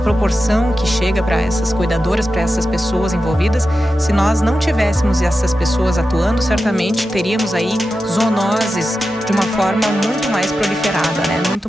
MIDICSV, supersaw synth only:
0, 0, Header, 1, 2, 480
1, 0, Start_track
1, 0, Key_signature, 3, "major"
1, 0, Tempo, 405405
1, 111, Time_signature, 4, 2, 24, 8
1, 13676, End_track
2, 0, Start_track
2, 0, Title_t, "Supersaw synth"
2, 0, Program_c, 0, 81
2, 109, Note_on_c, 0, 69, 68
2, 109, Note_on_c, 0, 73, 68
2, 110, Note_on_c, 0, 57, 74
2, 110, Note_on_c, 0, 71, 70
2, 110, Note_on_c, 0, 78, 80
2, 3924, Note_off_c, 0, 69, 0
2, 3924, Note_off_c, 0, 73, 0
2, 3925, Note_off_c, 0, 57, 0
2, 3925, Note_off_c, 0, 71, 0
2, 3925, Note_off_c, 0, 78, 0
2, 3951, Note_on_c, 0, 69, 68
2, 3951, Note_on_c, 0, 73, 72
2, 3951, Note_on_c, 0, 76, 69
2, 3952, Note_on_c, 0, 62, 74
2, 3952, Note_on_c, 0, 78, 84
2, 5845, Note_off_c, 0, 69, 0
2, 5845, Note_off_c, 0, 73, 0
2, 5845, Note_off_c, 0, 76, 0
2, 5846, Note_off_c, 0, 62, 0
2, 5846, Note_off_c, 0, 78, 0
2, 5867, Note_on_c, 0, 71, 69
2, 5867, Note_on_c, 0, 73, 70
2, 5867, Note_on_c, 0, 81, 84
2, 5868, Note_on_c, 0, 74, 67
2, 5869, Note_on_c, 0, 59, 75
2, 7763, Note_off_c, 0, 71, 0
2, 7763, Note_off_c, 0, 73, 0
2, 7763, Note_off_c, 0, 81, 0
2, 7764, Note_off_c, 0, 59, 0
2, 7764, Note_off_c, 0, 74, 0
2, 7790, Note_on_c, 0, 69, 83
2, 7790, Note_on_c, 0, 71, 88
2, 7791, Note_on_c, 0, 57, 85
2, 8131, Note_off_c, 0, 69, 0
2, 8131, Note_off_c, 0, 71, 0
2, 8132, Note_off_c, 0, 57, 0
2, 8164, Note_on_c, 0, 69, 85
2, 8164, Note_on_c, 0, 71, 82
2, 8164, Note_on_c, 0, 73, 82
2, 8164, Note_on_c, 0, 76, 95
2, 8165, Note_on_c, 0, 57, 97
2, 8372, Note_off_c, 0, 57, 0
2, 8372, Note_off_c, 0, 69, 0
2, 8372, Note_off_c, 0, 71, 0
2, 8372, Note_off_c, 0, 73, 0
2, 8372, Note_off_c, 0, 76, 0
2, 8401, Note_on_c, 0, 57, 70
2, 8401, Note_on_c, 0, 78, 78
2, 8402, Note_on_c, 0, 69, 67
2, 8402, Note_on_c, 0, 71, 67
2, 8402, Note_on_c, 0, 73, 68
2, 8724, Note_off_c, 0, 57, 0
2, 8724, Note_off_c, 0, 73, 0
2, 8724, Note_off_c, 0, 78, 0
2, 8725, Note_off_c, 0, 69, 0
2, 8725, Note_off_c, 0, 71, 0
2, 8749, Note_on_c, 0, 69, 79
2, 8749, Note_on_c, 0, 71, 84
2, 8749, Note_on_c, 0, 78, 103
2, 8750, Note_on_c, 0, 57, 94
2, 8750, Note_on_c, 0, 73, 86
2, 9091, Note_off_c, 0, 57, 0
2, 9091, Note_off_c, 0, 69, 0
2, 9091, Note_off_c, 0, 71, 0
2, 9091, Note_off_c, 0, 73, 0
2, 9091, Note_off_c, 0, 78, 0
2, 9121, Note_on_c, 0, 71, 85
2, 9121, Note_on_c, 0, 81, 104
2, 9122, Note_on_c, 0, 57, 89
2, 9122, Note_on_c, 0, 73, 81
2, 9123, Note_on_c, 0, 69, 83
2, 9330, Note_off_c, 0, 81, 0
2, 9331, Note_off_c, 0, 57, 0
2, 9331, Note_off_c, 0, 69, 0
2, 9331, Note_off_c, 0, 71, 0
2, 9331, Note_off_c, 0, 73, 0
2, 9362, Note_on_c, 0, 73, 85
2, 9363, Note_on_c, 0, 57, 98
2, 9363, Note_on_c, 0, 71, 91
2, 9364, Note_on_c, 0, 69, 88
2, 9364, Note_on_c, 0, 76, 103
2, 9685, Note_off_c, 0, 57, 0
2, 9685, Note_off_c, 0, 69, 0
2, 9685, Note_off_c, 0, 71, 0
2, 9685, Note_off_c, 0, 73, 0
2, 9685, Note_off_c, 0, 76, 0
2, 9707, Note_on_c, 0, 71, 85
2, 9708, Note_on_c, 0, 57, 92
2, 9708, Note_on_c, 0, 69, 84
2, 9708, Note_on_c, 0, 73, 86
2, 9708, Note_on_c, 0, 78, 101
2, 10050, Note_off_c, 0, 57, 0
2, 10050, Note_off_c, 0, 69, 0
2, 10050, Note_off_c, 0, 71, 0
2, 10050, Note_off_c, 0, 73, 0
2, 10050, Note_off_c, 0, 78, 0
2, 10081, Note_on_c, 0, 73, 83
2, 10082, Note_on_c, 0, 71, 84
2, 10082, Note_on_c, 0, 76, 104
2, 10083, Note_on_c, 0, 57, 92
2, 10083, Note_on_c, 0, 69, 88
2, 10291, Note_off_c, 0, 57, 0
2, 10291, Note_off_c, 0, 69, 0
2, 10291, Note_off_c, 0, 71, 0
2, 10291, Note_off_c, 0, 73, 0
2, 10291, Note_off_c, 0, 76, 0
2, 10320, Note_on_c, 0, 69, 66
2, 10321, Note_on_c, 0, 57, 75
2, 10321, Note_on_c, 0, 73, 71
2, 10322, Note_on_c, 0, 71, 69
2, 10322, Note_on_c, 0, 78, 84
2, 10644, Note_off_c, 0, 57, 0
2, 10644, Note_off_c, 0, 69, 0
2, 10644, Note_off_c, 0, 73, 0
2, 10645, Note_off_c, 0, 71, 0
2, 10645, Note_off_c, 0, 78, 0
2, 10668, Note_on_c, 0, 73, 85
2, 10668, Note_on_c, 0, 78, 106
2, 10669, Note_on_c, 0, 57, 91
2, 10669, Note_on_c, 0, 71, 80
2, 10670, Note_on_c, 0, 69, 80
2, 11010, Note_off_c, 0, 73, 0
2, 11010, Note_off_c, 0, 78, 0
2, 11011, Note_off_c, 0, 57, 0
2, 11011, Note_off_c, 0, 69, 0
2, 11011, Note_off_c, 0, 71, 0
2, 11041, Note_on_c, 0, 73, 89
2, 11042, Note_on_c, 0, 69, 88
2, 11042, Note_on_c, 0, 71, 86
2, 11042, Note_on_c, 0, 81, 103
2, 11043, Note_on_c, 0, 57, 93
2, 11250, Note_off_c, 0, 73, 0
2, 11251, Note_off_c, 0, 57, 0
2, 11251, Note_off_c, 0, 69, 0
2, 11251, Note_off_c, 0, 71, 0
2, 11251, Note_off_c, 0, 81, 0
2, 11281, Note_on_c, 0, 57, 96
2, 11282, Note_on_c, 0, 71, 91
2, 11282, Note_on_c, 0, 73, 92
2, 11283, Note_on_c, 0, 69, 88
2, 11283, Note_on_c, 0, 76, 110
2, 11604, Note_off_c, 0, 57, 0
2, 11605, Note_off_c, 0, 69, 0
2, 11605, Note_off_c, 0, 71, 0
2, 11605, Note_off_c, 0, 73, 0
2, 11605, Note_off_c, 0, 76, 0
2, 11631, Note_on_c, 0, 78, 104
2, 11632, Note_on_c, 0, 62, 96
2, 11632, Note_on_c, 0, 69, 84
2, 11632, Note_on_c, 0, 73, 86
2, 11633, Note_on_c, 0, 76, 85
2, 11972, Note_off_c, 0, 62, 0
2, 11972, Note_off_c, 0, 69, 0
2, 11972, Note_off_c, 0, 73, 0
2, 11972, Note_off_c, 0, 78, 0
2, 11973, Note_off_c, 0, 76, 0
2, 12002, Note_on_c, 0, 76, 89
2, 12003, Note_on_c, 0, 73, 91
2, 12003, Note_on_c, 0, 78, 105
2, 12004, Note_on_c, 0, 62, 94
2, 12004, Note_on_c, 0, 69, 89
2, 12211, Note_off_c, 0, 76, 0
2, 12211, Note_off_c, 0, 78, 0
2, 12212, Note_off_c, 0, 62, 0
2, 12212, Note_off_c, 0, 69, 0
2, 12212, Note_off_c, 0, 73, 0
2, 12241, Note_on_c, 0, 62, 77
2, 12242, Note_on_c, 0, 73, 66
2, 12242, Note_on_c, 0, 76, 65
2, 12242, Note_on_c, 0, 78, 81
2, 12243, Note_on_c, 0, 69, 71
2, 12564, Note_off_c, 0, 62, 0
2, 12564, Note_off_c, 0, 73, 0
2, 12564, Note_off_c, 0, 78, 0
2, 12565, Note_off_c, 0, 69, 0
2, 12565, Note_off_c, 0, 76, 0
2, 12590, Note_on_c, 0, 69, 87
2, 12590, Note_on_c, 0, 73, 86
2, 12590, Note_on_c, 0, 76, 84
2, 12591, Note_on_c, 0, 62, 93
2, 12591, Note_on_c, 0, 78, 104
2, 12931, Note_off_c, 0, 69, 0
2, 12931, Note_off_c, 0, 73, 0
2, 12931, Note_off_c, 0, 76, 0
2, 12932, Note_off_c, 0, 62, 0
2, 12932, Note_off_c, 0, 78, 0
2, 12964, Note_on_c, 0, 62, 97
2, 12964, Note_on_c, 0, 69, 85
2, 12964, Note_on_c, 0, 73, 88
2, 12964, Note_on_c, 0, 76, 88
2, 12965, Note_on_c, 0, 81, 106
2, 13172, Note_off_c, 0, 62, 0
2, 13172, Note_off_c, 0, 69, 0
2, 13172, Note_off_c, 0, 73, 0
2, 13172, Note_off_c, 0, 76, 0
2, 13172, Note_off_c, 0, 81, 0
2, 13205, Note_on_c, 0, 62, 97
2, 13205, Note_on_c, 0, 69, 91
2, 13205, Note_on_c, 0, 73, 92
2, 13205, Note_on_c, 0, 76, 90
2, 13205, Note_on_c, 0, 78, 109
2, 13526, Note_off_c, 0, 62, 0
2, 13526, Note_off_c, 0, 69, 0
2, 13526, Note_off_c, 0, 73, 0
2, 13526, Note_off_c, 0, 76, 0
2, 13526, Note_off_c, 0, 78, 0
2, 13549, Note_on_c, 0, 71, 89
2, 13549, Note_on_c, 0, 73, 92
2, 13550, Note_on_c, 0, 59, 92
2, 13550, Note_on_c, 0, 74, 91
2, 13550, Note_on_c, 0, 81, 102
2, 13676, Note_off_c, 0, 59, 0
2, 13676, Note_off_c, 0, 71, 0
2, 13676, Note_off_c, 0, 73, 0
2, 13676, Note_off_c, 0, 74, 0
2, 13676, Note_off_c, 0, 81, 0
2, 13676, End_track
0, 0, End_of_file